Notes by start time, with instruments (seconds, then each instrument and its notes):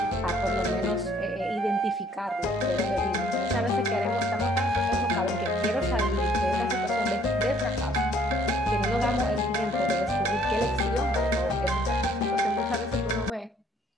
0.11 upright bass F1, grand piano A3 A4 C5, high bongo, high conga, short guiro, maracas
0.28 flute F5, high bongo, high conga, high timbale, long guiro, claves, maracas
0.46 grand piano A3 A4 C5, high conga, maracas
0.64 upright bass A#1, flute D#5, high bongo, low bongo, high conga, high timbale, low timbale, short guiro, maracas
0.82 grand piano F3 F4 F5, high bongo, high conga, short guiro, maracas
1.05 flute C#5
1.39 flute F5
1.58 flute G5
2.28 flute F5
2.42 upright bass G#1, grand piano G#3 G#4 G#5, flute D#5, high bongo, high conga, long guiro, maracas
2.61 grand piano C4 C5 D#5, high bongo, high conga, high timbale, maracas
2.78 flute G5, high bongo, high conga, high timbale, short guiro, claves, maracas
2.96 upright bass D#2, grand piano G#3 G#4 G#5, high bongo, high conga, short guiro, maracas
3.14 flute F5, high bongo, high conga, low conga, high timbale, long guiro, claves, maracas
3.32 grand piano C4 C5 D#5, high conga, maracas
3.50 upright bass G2, flute D#5, high bongo, low bongo, high conga, high timbale, low timbale, short guiro, maracas
3.67 grand piano G3 G4 G5, flute G5, high bongo, high conga, short guiro, maracas
3.85 flute F5, high bongo, high conga, high timbale, long guiro, claves, maracas
4.04 grand piano A#3 A#4 C#5, flute F5, high bongo, high conga
4.21 high bongo, high conga, high timbale, short guiro, maracas
4.39 upright bass F#2, grand piano A#3 A#4 C#5, flute G5, high bongo, short guiro, maracas
4.57 flute G#5, high bongo, high conga, high timbale, long guiro, claves, maracas
4.74 upright bass F#2, grand piano A#3 A#4 C#5, high conga, high timbale
4.92 upright bass F2, high bongo, low bongo, high conga, low timbale, short guiro, maracas
5.10 grand piano F3 F4 F5, high bongo, high conga, high timbale, short guiro, claves, maracas
5.28 grand piano F3 F4 F5, flute F5, high bongo, long guiro, maracas
5.46 grand piano G#3 G#4 C5, flute D#5, high bongo, high conga, high timbale
5.64 high bongo, high conga, high timbale, short guiro, claves, maracas
5.81 upright bass C2, grand piano F3 F4 F5, high bongo, high conga, short guiro, maracas
5.99 flute C6, high bongo, high conga, low conga, high timbale, long guiro, claves, maracas
6.17 grand piano G#3 G#4 C5, flute G#5, high conga
6.35 upright bass D#2, high bongo, low bongo, high conga, high timbale, short guiro, maracas
6.52 grand piano F#3 F#4 F#5, high bongo, high conga, short guiro, maracas
6.70 flute F#5, high bongo, high conga, high timbale, long guiro, claves, maracas
6.87 grand piano A#3 A#4 C#5, flute F5, high bongo, high conga, maracas
7.05 high bongo, high conga, high timbale, short guiro, maracas
7.24 upright bass G#1, grand piano C4 C5 D#5, flute D#5, high bongo, high conga, short guiro, maracas
7.41 high bongo, high conga, high timbale, long guiro, claves, maracas
7.59 grand piano C4 C5 D#5, high conga, high timbale, maracas
7.77 upright bass C#2, high bongo, low bongo, high conga, short guiro, maracas
7.95 grand piano G#3 G#4 G#5, flute F#5, high bongo, high conga, high timbale, short guiro, claves, maracas
8.12 grand piano G#3 G#4 G#5, flute F5, high bongo, long guiro, maracas
8.30 grand piano C3 C5 C#5, high bongo, high conga, high timbale
8.48 flute G#5, high bongo, high conga, high timbale, short guiro, claves, maracas
8.66 upright bass G#1, grand piano G#3 G#4 G#5, high bongo, high conga, short guiro, maracas
8.83 flute F5, high bongo, high conga, low conga, high timbale, long guiro, claves, maracas
9.01 grand piano C3 C5 C#5, maracas
9.18 upright bass D2, flute D#5, high bongo, low bongo, high conga, high timbale, short guiro, maracas
9.35 grand piano G#3 G#4 G#5, high bongo, high conga, short guiro, maracas
9.54 flute F5, high bongo, high conga, high timbale, long guiro, claves, maracas
9.72 grand piano C4 C5 D5, flute F5, high bongo, high conga
9.89 high bongo, high conga, high timbale, short guiro, maracas
10.07 upright bass G1, grand piano B3 B4 D5, flute G5, high bongo, high conga, short guiro, maracas
10.24 flute A5, high bongo, high conga, high timbale, long guiro, claves, maracas
10.43 upright bass B1, grand piano B3 B4 D5, high conga, high timbale
10.60 upright bass C2, high bongo, low bongo, high conga, low timbale, short guiro, maracas
10.78 grand piano G3 G4 G5, high bongo, high conga, high timbale, short guiro, claves, maracas
10.96 grand piano G3 G4 G5, flute F5, high bongo, long guiro, maracas
11.14 grand piano A#3 A#4 C5, flute D#5, high bongo, high conga, high timbale, maracas
11.32 high bongo, high conga, high timbale, short guiro, claves, maracas
11.49 upright bass C2, grand piano G3 G4 G5, high bongo, high conga, short guiro, maracas
11.67 flute C6, high bongo, high conga, low conga, high timbale, long guiro, claves, maracas
11.85 grand piano A#3 A#4 C5, flute G#5, high conga, maracas
12.03 upright bass D#2, flute G5, high bongo, low bongo, high conga, high timbale, short guiro, maracas
12.21 grand piano G3 G4 G5, flute G5, high bongo, high conga, short guiro, maracas
12.38 high bongo, high conga, high timbale, long guiro, claves, maracas
12.57 grand piano A#3 A#4 C#5, high bongo, high conga
12.73 high bongo, high conga, high timbale, short guiro, maracas
12.91 upright bass A#1, grand piano A#3 A#4 C#5, high bongo, high conga, short guiro, maracas
13.09 high bongo, high conga, high timbale, long guiro, claves, maracas
13.27 low conga